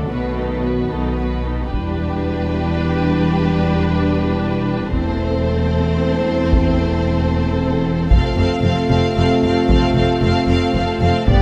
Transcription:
Already playing: trombone section F#3, french horn section A3
0.08 double bass section B1, cello section B2, trombone section D#3, viola section B3, violin section F#4 B4, french horn section F#4
0.36 viola section D#4, violin section A4 B4
0.63 viola section B3, violin section F#4 B4
0.90 double bass section B1, cello section B2, viola section D#4, violin section A4 B4
1.17 viola section B3, violin section F#4 B4
1.44 viola section D#4, violin section A4 B4
1.71 double bass section E1, cello section E2, trombone section E3 G3, french horn section D4 E4, viola section D4, violin section G4 B4, taiko
4.92 double bass section E1, cello section E2, trombone section E3 A3, french horn section C4 E4, viola section C4, violin section A4 C5, taiko
6.52 taiko
8.10 double bass section F1, cello section F2, trombone section C3 A3, french horn section C4 F4, viola section C4, violin section A4 F5, taiko
8.37 double bass section F1, cello section F2, viola section C4, violin section A4 F5
8.63 double bass section F1, cello section F2, viola section C4, violin section A4 F5
8.89 double bass section F1, cello section F2, viola section C4, violin section A4 F5
9.16 double bass section F1, cello section F2, viola section C4, violin section A4 F5
9.42 double bass section F1, cello section F2, viola section C4, violin section A4 F5
9.69 double bass section F1, cello section F2, viola section C4, violin section A4 F5, taiko
9.95 double bass section F1, cello section F2, viola section C4, violin section A4 F5
10.21 double bass section F1, cello section F2, viola section C4, violin section A4 F5
10.48 double bass section F1, cello section F2, viola section C4, violin section A4 F5
10.75 double bass section F1, cello section F2, viola section C4, violin section A4 F5
11.01 double bass section F1, cello section F2, viola section C4, violin section A4 F5
11.27 double bass section G1, cello section G2, trombone section D3 G3, viola section B3, french horn section B3 G4, violin section G4 D5, taiko

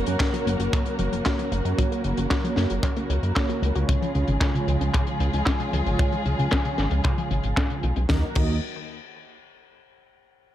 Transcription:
Already playing: string section C#3 F#3 A#3 F#4 A#4, analog polysynth A#3 C#4 F#4 C#5
0.06 analog synth bass F#2, synth arpeggio sound F#3, closed hi-hat
0.20 synth arpeggio sound F#4, kick, snare, clap, closed hi-hat
0.33 synth arpeggio sound F#3, analog polysynth A#3 C#4 F#4 C#5, closed hi-hat
0.47 analog synth bass F#1, synth arpeggio sound A#3, closed hi-hat
0.60 analog synth bass F#1, synth arpeggio sound F#4, closed hi-hat
0.73 synth arpeggio sound F#3, kick, clap, closed hi-hat
0.86 analog polysynth A#3 C#4 F#4 C#5, synth arpeggio sound A#3, closed hi-hat
0.99 analog synth bass F#1, synth arpeggio sound F#3, closed hi-hat
1.12 analog synth bass F#1, synth arpeggio sound F#3, closed hi-hat
1.25 analog polysynth A#3 C#4 F#4 C#5, synth arpeggio sound F#4, kick, snare, clap, closed hi-hat
1.39 synth arpeggio sound F#3, closed hi-hat
1.52 analog synth bass F#1, synth arpeggio sound A#3, closed hi-hat
1.65 analog synth bass F#2, analog polysynth A#3 C#4 F#4 C#5, synth arpeggio sound F#4, closed hi-hat
1.78 synth arpeggio sound F#3, kick, closed hi-hat
1.91 synth arpeggio sound A#3, closed hi-hat
2.04 analog synth bass F#1, synth arpeggio sound F#3, analog polysynth A#3 C#4 F#4 C#5, closed hi-hat
2.17 analog synth bass F#1, synth arpeggio sound F#3, closed hi-hat
2.30 synth arpeggio sound F#4, kick, snare, clap, closed hi-hat
2.44 synth arpeggio sound F#3, analog polysynth A#3 C#4 F#4 C#5, closed hi-hat
2.56 analog synth bass F#2, synth arpeggio sound A#3, snare, closed hi-hat
2.70 analog synth bass F#1, synth arpeggio sound F#4, closed hi-hat
2.83 synth arpeggio sound F#3, kick, clap, closed hi-hat
2.96 analog polysynth A#3 C#4 F#4 C#5, synth arpeggio sound A#3, closed hi-hat
3.10 analog synth bass C#2, synth arpeggio sound F#3, closed hi-hat
3.23 analog synth bass F#2, synth arpeggio sound F#3, closed hi-hat
3.36 analog polysynth A#3 C#4 F#4 C#5, synth arpeggio sound F#4, kick, snare, clap, closed hi-hat
3.49 synth arpeggio sound F#3, closed hi-hat
3.62 analog synth bass C#2, synth arpeggio sound A#3, closed hi-hat
3.75 analog synth bass C#2, analog polysynth C#3 G#3 C#4 F4 C#5, synth arpeggio sound F#4, closed hi-hat
3.89 synth arpeggio sound C#3, string section F3 G#3 F4 G#4, kick, closed hi-hat
4.02 synth arpeggio sound F3, closed hi-hat
4.15 analog synth bass C#2, analog polysynth C#3 G#3 C#4 F4 C#5, synth arpeggio sound C#3, closed hi-hat
4.28 analog synth bass G#1, synth arpeggio sound C#3, closed hi-hat
4.41 synth arpeggio sound C#4, kick, snare, clap, closed hi-hat
4.55 analog polysynth C#3 G#3 C#4 F4 C#5, synth arpeggio sound C#3, closed hi-hat
4.68 analog synth bass C#2, synth arpeggio sound F3, closed hi-hat
4.81 analog synth bass C#2, synth arpeggio sound C#4, closed hi-hat
4.94 synth arpeggio sound C#3, kick, clap, closed hi-hat
5.07 analog polysynth C#3 G#3 C#4 F4 C#5, synth arpeggio sound F3, closed hi-hat
5.20 analog synth bass C#2, synth arpeggio sound C#3, closed hi-hat
5.33 analog synth bass C#2, synth arpeggio sound C#3, closed hi-hat
5.46 analog polysynth C#3 G#3 C#4 F4 C#5, synth arpeggio sound C#4, kick, snare, clap, closed hi-hat
5.60 synth arpeggio sound C#3, closed hi-hat
5.73 analog synth bass C#2, synth arpeggio sound F3, closed hi-hat
5.86 analog synth bass G#1, analog polysynth C#3 G#3 C#4 F4 C#5, synth arpeggio sound C#4, closed hi-hat
5.99 synth arpeggio sound C#3, kick, closed hi-hat
6.12 synth arpeggio sound F3, closed hi-hat
6.25 analog synth bass C#2, analog polysynth C#3 G#3 C#4 F4 C#5, synth arpeggio sound C#3, closed hi-hat
6.39 analog synth bass C#2, synth arpeggio sound C#3, closed hi-hat
6.51 synth arpeggio sound C#4, kick, snare, clap, closed hi-hat
6.65 synth arpeggio sound C#3, analog polysynth C#3 G#3 C#4 F4 C#5, closed hi-hat
6.78 analog synth bass G#1, synth arpeggio sound F3, snare, closed hi-hat
6.91 analog synth bass C#2, synth arpeggio sound C#4, closed hi-hat
7.04 synth arpeggio sound C#3, kick, clap, closed hi-hat
7.18 analog polysynth C#3 G#3 C#4 F4 C#5, synth arpeggio sound F3, closed hi-hat
7.31 analog synth bass G#1, synth arpeggio sound C#3, closed hi-hat
7.43 analog synth bass G#1, synth arpeggio sound C#3, closed hi-hat
7.57 synth arpeggio sound C#4, kick, snare, clap, closed hi-hat
7.70 analog polysynth C#3 G#3 C#4 F4 B4, synth arpeggio sound C#3, closed hi-hat
7.83 analog synth bass B1, synth arpeggio sound F3, closed hi-hat
7.96 analog synth bass B1, synth arpeggio sound C#4, closed hi-hat
8.09 analog synth bass D#2, string section D#3 F#3 A#3 F#4 A#4, synth arpeggio sound D#3, analog polysynth A#3 D#4 F#4 D#5, kick, snare
8.35 analog synth bass D#2, synth arpeggio sound D#3, analog polysynth A#3 D#4 F#4 D#5, kick, crash

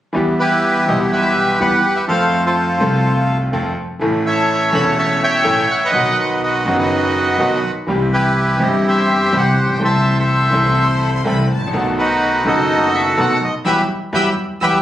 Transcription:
0.13 grand piano E2 E3 G3 B3 G4, upright bass E2, bandoneon G3 B3 E4
0.40 bandoneon E4 G4 B4
0.86 grand piano B1 B2 E3 G3 B3, upright bass B1, bandoneon G3 B3 E4 D#5
0.90 grand piano G4
1.12 bandoneon G4 B4 E5
1.60 upright bass E2, grand piano E2 E3 G3 B3 G4, bandoneon G3 B3 E4 B4 F#5
1.96 bandoneon E5
2.07 upright bass F2, grand piano F2 F3 A3 C4 A4, bandoneon A3 C4 F4 A4 C5 F5
2.45 bandoneon F4 A4 C5
2.78 upright bass C2, grand piano C2 C3 F3 A3 C4 A4, bandoneon A3 C4 F4
3.52 upright bass F2, grand piano F2 F3 A3 C4 A4, bandoneon A3 C4 F4
3.99 upright bass A1, grand piano A1 A2 E3 A3 C#4 A4, bandoneon A3 C#4 E4
4.26 bandoneon A4 C#5 E5
4.72 upright bass E1, grand piano E1 E2 E3 A3 C#4 A4, bandoneon A3 C#4 E4 B5
4.99 bandoneon C#5 E5 A5
5.24 bandoneon C#5 E5 G5
5.44 grand piano A1 A2 E3 A3 C#4 A4, upright bass A1, bandoneon A3 C#4 E4
5.71 bandoneon F#5
5.78 bandoneon G5
5.85 bandoneon B4 D#5 F#5
5.90 grand piano B1 B2 D#3 F#3 B3, upright bass B1, bandoneon B3 D#4 F#4
5.95 grand piano F#4
6.19 bandoneon F#5
6.43 bandoneon F#4 B4 D#5
6.63 grand piano F#1 F#2 D#3 F#3 B3, upright bass F#1, bandoneon B3 D#4 F#4
6.68 grand piano F#4
6.78 bandoneon F#4 B4 D#5
7.38 upright bass B1, grand piano B1 B2 D#3 F#3 B3 F#4, bandoneon B3 D#4 F#4
7.87 upright bass C2, grand piano C2 C3 E3 G3 C4 G4, bandoneon C4 E4 G4
8.13 bandoneon E4 G4 B4
8.57 grand piano G1 G2 E3 G3 C4, upright bass G1, bandoneon C4 E4 G4
8.62 grand piano G4, bandoneon D#5
8.87 bandoneon G4 C5 E5
9.32 grand piano C2 C3 E3 G3 C4 G4, upright bass C2, bandoneon C4 E4 G4
9.37 bandoneon C5 F#5
9.63 grand piano A1, upright bass A1
9.68 grand piano A#1, upright bass A#1, bandoneon G5
9.75 grand piano B1 E3, upright bass B1
9.79 grand piano C2 C3 A3 C4 A4, upright bass C2, bandoneon C4 E4 A4
9.84 bandoneon C5 E5 A5
10.19 bandoneon A4 C5 E5
10.50 grand piano C2 C3 E3 A3 C4 A4, upright bass C2, bandoneon C4 E4 A4
10.79 violin section C6
11.02 violin section B5
11.14 violin section C6
11.24 grand piano C2 C3 E3 A3 C4 A4, upright bass C2, bandoneon C4 E4 A4, violin section B5
11.51 upright bass G#1, violin section A5
11.56 grand piano G#1
11.60 grand piano A1, upright bass A1
11.67 grand piano A#1, upright bass A#1
11.72 grand piano B1 B2 D#3 A3 B3, upright bass B1, bandoneon B3 D#4 A4
11.76 grand piano F#4
11.99 bandoneon D#4 F#4 B4
12.43 grand piano F#1 F#2 D#3 A3 B3, upright bass F#1, bandoneon B3 D#4 A4
12.47 bandoneon F#4 D#5, grand piano F#4
12.94 bandoneon E5
13.17 upright bass B1, grand piano B1 B2 D#3 A3 B3 F#4, bandoneon B3 D#4 A4 F#5
13.44 bandoneon D#5
13.65 upright bass E2, grand piano E3 F#3 G3, bandoneon E4 F#4 G4 B4 E5, violin section G5 B5 E6
14.13 upright bass E2, grand piano E3 F#3 G3, bandoneon E4 F#4 G4 B4 E5, violin section G5 B5 E6
14.61 upright bass E2, grand piano E3 F#3 G3, bandoneon E4 F#4 G4 B4 E5, violin section G5 B5 E6

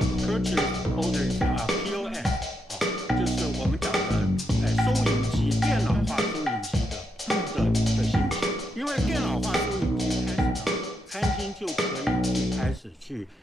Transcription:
0.01 fretless electric bass B1, kick, open hi-hat, cabasa
0.18 open hi-hat, cabasa
0.46 open hi-hat, cabasa
0.57 cross-stick, open hi-hat, cabasa, low woodblock
0.74 open hi-hat, cabasa
0.85 fretless electric bass B1, kick
1.02 open hi-hat, cabasa
1.14 open hi-hat, cabasa
1.30 open hi-hat, cabasa
1.41 fretless electric bass B1, kick, low woodblock
1.58 open hi-hat, cabasa
1.69 cross-stick, open hi-hat, cabasa
1.86 open hi-hat, cabasa
2.14 cabasa
2.25 kick, open hi-hat, cabasa, low woodblock
2.42 open hi-hat, cabasa
2.70 open hi-hat, cabasa
2.81 cross-stick, open hi-hat, cabasa
2.98 open hi-hat, cabasa
3.09 fretless electric bass B1, low woodblock
3.26 open hi-hat, cabasa
3.38 open hi-hat, cabasa
3.54 open hi-hat, cabasa
3.65 kick
3.82 cross-stick, open hi-hat, cabasa
3.94 cross-stick, open hi-hat, cabasa, low woodblock
4.10 fretless electric bass A1, open hi-hat, cabasa
4.22 fretless electric bass F#1
4.39 cabasa
4.49 fretless electric bass A1, kick, open hi-hat, cabasa
4.67 open hi-hat, cabasa
4.78 low woodblock
4.95 open hi-hat, cabasa
5.06 cross-stick, open hi-hat, cabasa
5.23 open hi-hat, cabasa
5.33 fretless electric bass A1, kick
5.51 open hi-hat, cabasa
5.62 open hi-hat, cabasa, low woodblock
5.79 open hi-hat, cabasa
5.90 fretless electric bass A1, kick
6.07 open hi-hat, cabasa
6.18 cross-stick, open hi-hat, cabasa
6.35 open hi-hat, cabasa
6.46 low woodblock
6.64 cabasa
6.74 kick, open hi-hat, cabasa
6.91 open hi-hat, cabasa
7.19 open hi-hat, cabasa
7.30 cross-stick, open hi-hat, cabasa, low woodblock
7.47 open hi-hat, cabasa
7.58 fretless electric bass A1
7.75 open hi-hat, cabasa
7.86 open hi-hat, cabasa
8.03 open hi-hat, cabasa
8.14 fretless electric bass G1, kick, low woodblock
8.31 cross-stick, open hi-hat, cabasa
8.43 cross-stick, open hi-hat, cabasa
8.59 open hi-hat, cabasa
8.87 open hi-hat, cabasa
8.98 fretless electric bass B1, kick, open hi-hat, cabasa
9.15 open hi-hat, cabasa
9.43 open hi-hat, cabasa
9.54 cross-stick, open hi-hat, cabasa, low woodblock
9.71 open hi-hat, cabasa
9.82 fretless electric bass B1, kick
10.00 open hi-hat, cabasa
10.10 open hi-hat, cabasa
10.27 open hi-hat, cabasa
10.38 fretless electric bass B1, kick, low woodblock
10.55 open hi-hat, cabasa
10.67 cross-stick, open hi-hat, cabasa
10.83 open hi-hat, cabasa
11.12 cabasa
11.22 kick, open hi-hat, cabasa, low woodblock
11.39 open hi-hat, cabasa
11.68 open hi-hat, cabasa
11.78 cross-stick, open hi-hat, cabasa
11.95 open hi-hat, cabasa
12.07 fretless electric bass B1, low woodblock
12.24 open hi-hat, cabasa
12.35 open hi-hat, cabasa
12.52 open hi-hat, cabasa
12.63 kick

